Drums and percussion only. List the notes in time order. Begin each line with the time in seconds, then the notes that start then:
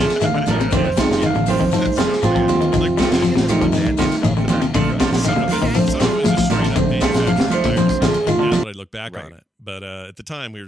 0.09 snare, ride bell, shekere
0.21 ride bell, high conga, claves, shekere
0.35 shekere
0.46 ride bell, high conga, low conga, shekere
0.59 ride bell, shekere
0.71 kick, ride bell, high conga, low conga, claves, shekere
0.84 shekere
0.97 kick, snare, ride bell, high conga, shekere
1.09 snare, shekere
1.21 ride bell, high conga, claves, shekere
1.34 high conga, shekere
1.46 open hi-hat, high conga, low conga, claves, shekere
1.59 kick, shekere
1.71 ride bell, shekere
1.84 kick, claves, shekere
1.96 snare, ride bell, shekere
2.09 snare, shekere
2.22 ride bell, high conga, claves, shekere
2.36 kick, shekere
2.48 ride bell, high conga, low conga, shekere
2.61 ride bell
2.72 kick, ride bell, claves, shekere
2.85 shekere
2.98 kick, snare, ride bell, high conga, shekere
3.10 snare, ride bell, shekere
3.23 snare, ride bell, high conga, claves, shekere
3.36 snare, high conga, shekere
3.48 ride bell, low conga, claves, shekere
3.61 kick, ride bell, shekere
3.72 snare, ride bell, high conga, low conga, shekere
3.85 kick, claves, shekere
3.97 kick, snare, ride bell, shekere
4.11 snare, ride bell, shekere
4.23 ride bell, high conga, claves, shekere
4.37 shekere
4.48 ride bell, high conga, low conga, shekere
4.62 ride bell, shekere
4.74 kick, ride bell, claves, shekere
4.88 shekere
5.00 kick, snare, ride bell, high conga, shekere
5.12 snare, shekere
5.25 snare, ride bell, high conga, claves, shekere
5.37 high conga, shekere
5.48 open hi-hat, high conga, low conga, claves, shekere
5.62 kick, shekere
5.74 ride bell, high conga, shekere
5.88 kick, claves, shekere
6.00 snare, ride bell, shekere
6.13 shekere
6.24 ride bell, high conga, claves, shekere
6.38 kick, high conga, shekere
6.50 snare, ride bell, high conga, low conga, shekere
6.64 snare, ride bell
6.75 kick, ride bell, high conga, low conga, claves, shekere
6.89 shekere
7.01 kick, snare, ride bell, high conga, shekere
7.14 snare, ride bell, shekere
7.26 ride bell, high conga, claves, shekere
7.38 snare, high conga, shekere
7.50 ride bell, low conga, claves, shekere
7.64 kick, snare, ride bell, shekere
7.76 ride bell, high conga, low conga, shekere
7.89 kick, claves, shekere
8.02 kick, snare, ride bell, shekere
8.14 ride bell, shekere
8.27 ride bell, high conga, claves, shekere
8.41 shekere
8.52 snare, ride bell, high conga, low conga, shekere